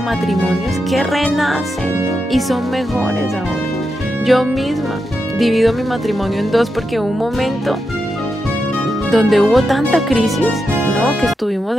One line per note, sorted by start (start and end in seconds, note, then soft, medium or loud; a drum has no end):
0.00 0.67 C#4 medium
0.11 0.57 F2 medium
0.11 0.23 C#5 medium
0.11 concert bass drum medium
0.11 snare medium
0.38 0.49 A#3 medium
0.38 0.49 C#4 medium
0.38 0.49 F4 medium
0.38 0.64 C#5 loud
0.66 1.13 F#2 loud
0.66 1.74 D#4 loud
0.66 0.79 C5 loud
0.66 concert bass drum medium
0.66 snare medium
0.94 1.04 A#3 medium
0.94 1.05 D#4 medium
0.94 1.04 F#4 medium
0.94 1.07 C#5 loud
0.94 snare medium
1.08 snare medium
1.22 1.68 F#2 medium
1.22 1.28 D#5 loud
1.22 concert bass drum medium
1.22 snare medium
1.38 1.44 A#4 medium
1.50 1.60 A#3 medium
1.50 1.60 D#4 medium
1.50 1.60 F#4 medium
1.50 1.76 C5 loud
1.77 2.24 F#2 loud
1.77 2.33 A#3 medium
1.77 2.57 C#5 loud
1.77 concert bass drum medium
1.77 snare medium
2.05 2.16 A#3 medium
2.05 2.15 D#4 medium
2.05 2.16 F#4 medium
2.05 snare medium
2.33 2.79 F#2 medium
2.33 2.85 C#4 loud
2.33 concert bass drum medium
2.33 snare medium
2.61 2.71 A#3 medium
2.61 2.71 D#4 medium
2.61 2.71 F#4 medium
2.89 3.35 G#2 loud
2.89 3.41 C4 medium
2.89 3.28 D#5 loud
2.89 concert bass drum medium
2.89 snare medium
2.89 crash soft
3.16 3.26 G#3 medium
3.16 3.26 C4 medium
3.16 3.26 F#4 medium
3.16 snare medium
3.30 3.37 C#5 loud
3.30 snare medium
3.43 3.91 D#2 medium
3.43 3.97 D#4 medium
3.43 3.83 C5 loud
3.43 concert bass drum medium
3.43 snare medium
3.71 3.82 G#3 medium
3.71 3.82 C4 medium
3.71 3.82 F#4 medium
3.87 3.99 C5 medium
3.99 4.41 C#2 loud
3.99 4.56 C#4 medium
3.99 4.51 C#5 loud
3.99 concert bass drum medium
3.99 snare medium
4.27 4.37 G#3 medium
4.27 4.37 C#4 medium
4.27 4.37 F4 medium
4.27 snare medium
4.55 5.01 G#1 medium
4.55 4.95 F4 medium
4.55 4.83 G#4 medium
4.55 concert bass drum medium
4.55 snare medium
4.82 4.93 G#3 medium
4.82 4.93 C#4 medium
4.82 4.93 F4 medium
4.82 4.95 A#4 medium
5.10 5.57 G#1 medium
5.10 5.57 D#4 medium
5.10 5.62 C#5 loud
5.10 concert bass drum medium
5.10 snare medium
5.38 5.48 G#3 medium
5.38 5.48 D#4 medium
5.38 5.49 G#4 medium
5.38 snare medium
5.52 snare medium
5.66 6.13 D#2 medium
5.66 5.93 C4 medium
5.66 7.06 C5 medium
5.66 concert bass drum medium
5.66 snare medium
5.94 6.04 G#3 medium
5.94 6.07 C#4 medium
5.94 6.04 D#4 medium
5.94 6.04 G#4 medium
6.22 6.68 G#1 medium
6.22 6.49 D#4 medium
6.22 concert bass drum medium
6.22 snare medium
6.49 6.60 G#3 medium
6.49 6.59 D#4 medium
6.49 6.76 D#4 medium
6.49 6.59 G#4 medium
6.77 7.24 D#2 medium
6.77 6.90 F4 medium
6.77 concert bass drum medium
6.77 snare medium
7.05 7.16 G#3 medium
7.05 7.15 D#4 medium
7.05 7.19 D#4 medium
7.05 7.15 G#4 medium
7.32 7.80 C#2 medium
7.32 7.85 A#3 medium
7.32 7.46 A#3 medium
7.32 7.45 A#4 loud
7.32 7.60 A#5 medium
7.32 concert bass drum medium
7.32 snare medium
7.32 crash medium
7.61 7.71 G#3 medium
7.61 7.74 G#3 medium
7.61 7.71 C#4 medium
7.61 7.71 F4 medium
7.61 7.75 G#4 medium
7.61 7.87 G#5 medium
7.61 snare medium
7.75 snare medium
7.88 8.35 G#1 medium
7.88 8.44 G#3 medium
7.88 8.15 F4 loud
7.88 8.15 F5 medium
7.88 7.95 F6 medium
7.88 concert bass drum medium
7.88 snare medium
8.16 8.27 G#3 medium
8.16 8.27 C#4 medium
8.16 8.46 D#4 medium
8.16 8.27 F4 medium
8.16 8.45 D#5 loud
8.16 8.22 D#6 medium
8.31 snare medium
8.44 8.91 C#2 medium
8.44 8.74 C#4 medium
8.44 9.00 F4 medium
8.44 8.70 C#5 loud
8.44 8.71 C#6 loud
8.44 concert bass drum medium
8.44 snare medium
8.72 8.82 G#3 medium
8.72 8.82 C#4 medium
8.72 9.02 D#4 medium
8.72 8.83 F4 medium
8.72 8.85 D#5 loud
8.72 8.99 D#6 medium
8.72 snare medium
8.86 snare medium
9.00 9.46 G#1 medium
9.00 10.63 C#4 loud
9.00 9.28 C#4 loud
9.00 9.26 C#5 loud
9.00 9.07 C#6 medium
9.00 concert bass drum medium
9.00 snare medium
9.28 9.38 G#3 medium
9.28 9.58 C4 medium
9.28 9.38 C#4 medium
9.28 9.38 F4 medium
9.28 9.56 C5 loud
9.28 9.54 C6 medium
9.28 snare medium
9.42 snare medium
9.56 10.02 C#2 loud
9.56 9.83 B3 medium
9.56 9.68 B4 loud
9.56 9.63 B5 loud
9.56 concert bass drum medium
9.56 snare medium
9.56 crash soft
9.83 9.94 B3 medium
9.83 10.10 C#4 loud
9.83 9.94 C#4 medium
9.83 9.94 F4 medium
9.83 9.96 C#5 loud
9.83 10.10 C#6 loud
9.83 snare medium
9.97 snare medium
10.11 10.58 G#1 loud
10.11 10.25 B3 loud
10.11 10.38 B4 loud
10.11 10.37 B5 loud
10.11 concert bass drum medium
10.11 snare medium
10.40 10.52 A#3 loud
10.40 10.50 B3 medium
10.40 10.50 C#4 medium
10.40 10.50 F4 medium
10.40 10.52 A#4 loud
10.40 10.68 A#5 loud
10.53 snare medium
10.66 11.14 C#2 loud
10.66 11.34 G#3 loud
10.66 11.19 F4 loud
10.66 11.34 G#4 loud
10.66 11.34 G#5 loud
10.66 concert bass drum medium
10.66 snare medium
10.95 11.05 B3 loud
10.95 11.05 C#4 medium
10.95 11.05 F4 medium
10.95 snare medium
11.09 snare medium
11.23 11.34 G#1 loud
11.23 11.34 F4 loud
11.23 concert bass drum medium
11.23 snare medium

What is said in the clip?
matrimonios que renacen y son mejores ahora. Yo misma divido mi matrimonio en dos porque hubo un momento donde hubo tanta crisis, ¿no? Que estuvimos